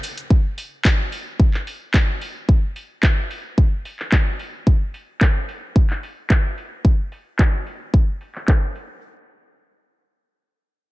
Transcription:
0.03 open hi-hat medium
0.03 shaker medium
0.17 closed hi-hat medium
0.17 shaker soft
0.30 kick loud
0.58 open hi-hat loud
0.85 kick loud
0.85 clap loud
1.12 open hi-hat loud
1.40 kick loud
1.54 clap soft
1.67 open hi-hat loud
1.94 kick loud
1.94 clap loud
2.21 open hi-hat medium
2.49 kick loud
2.76 open hi-hat medium
3.03 kick loud
3.03 clap loud
3.31 open hi-hat medium
3.58 kick loud
3.85 open hi-hat medium
3.99 clap soft
4.12 kick loud
4.12 clap loud
4.39 open hi-hat medium
4.67 kick loud
4.94 open hi-hat medium
5.21 kick loud
5.21 clap loud
5.49 open hi-hat medium
5.76 kick loud
5.90 clap soft
6.03 open hi-hat loud
6.30 kick loud
6.30 clap loud
6.58 open hi-hat medium
6.85 kick loud
7.12 open hi-hat medium
7.39 kick loud
7.39 clap loud
7.67 open hi-hat medium
7.94 kick loud
8.21 open hi-hat medium
8.35 clap soft
8.48 kick loud
8.48 clap loud
8.75 open hi-hat medium

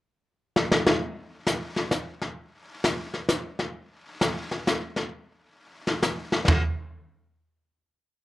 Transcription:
0.56 snare medium
0.72 snare medium
0.87 snare medium
1.01 brush sweep soft
1.47 snare medium
1.47 hi-hat pedal medium
1.76 snare soft
1.91 snare medium
1.91 hi-hat pedal medium
2.21 snare soft
2.38 brush sweep soft
2.84 snare medium
2.84 hi-hat pedal medium
3.14 snare soft
3.29 snare medium
3.29 hi-hat pedal medium
3.59 snare soft
3.76 brush sweep medium
4.21 snare medium
4.21 hi-hat pedal soft
4.51 snare soft
4.67 snare medium
4.67 hi-hat pedal soft
4.96 snare soft
5.12 brush sweep soft
5.87 snare soft
6.03 snare medium
6.03 hi-hat pedal medium
6.32 snare soft
6.48 snare medium
6.48 floor tom medium
6.48 ride bell medium

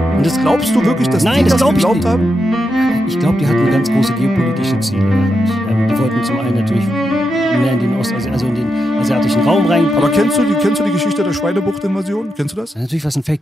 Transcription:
0.00 0.12 E2 medium
0.12 0.29 G3 medium
0.30 0.47 C4 medium
0.47 0.64 D4 medium
0.65 0.81 A3 medium
0.81 0.98 E3 medium
0.98 1.15 C3 medium
1.14 1.32 A2 medium
1.32 1.49 F2 medium
1.50 1.67 A#3 medium
1.67 1.84 G3 medium
1.85 2.02 A3 medium
2.00 2.18 F2 medium
2.19 2.37 F3 medium
2.36 2.54 A3 medium
2.52 2.71 A#3 medium
2.71 2.89 C4 medium
2.88 3.07 A3 medium
3.07 3.26 F3 medium
3.25 3.45 G3 medium
3.46 3.64 A#2 medium
3.66 3.84 C4 medium
3.84 4.02 A3 medium
4.03 4.20 A#3 medium
4.20 4.38 G3 medium
4.38 4.56 E3 medium
4.56 4.74 C3 medium
4.74 4.93 A2 medium
4.92 5.11 G2 medium
5.11 5.30 C4 medium
5.31 5.49 A3 medium
5.49 5.68 A#3 medium
5.67 5.87 A2 medium
5.89 6.08 D4 medium
6.09 6.28 A#3 medium
6.29 6.48 C#4 medium
6.48 6.68 A2 medium
6.70 6.90 G3 medium
6.90 7.10 C#4 medium
7.10 7.32 D4 medium
7.32 7.55 E4 medium
7.56 7.80 C#4 medium
7.79 8.03 G3 medium
8.03 8.26 A#3 medium
8.25 8.46 D2 medium
8.45 10.21 A3 medium
8.45 12.14 D4 medium

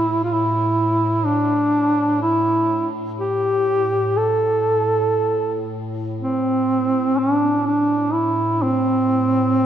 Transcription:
0.00 6.20 A2 soft
0.00 0.21 E4 medium
0.24 0.33 F4 medium
0.32 1.27 E4 medium
1.25 2.21 D4 medium
2.22 2.88 E4 medium
3.19 4.18 G4 medium
4.17 5.71 A4 medium
6.21 9.65 A2 medium
6.21 7.20 C4 medium
7.18 7.65 D4 medium
7.66 8.15 D4 medium
8.13 8.64 E4 medium
8.62 9.65 C4 medium

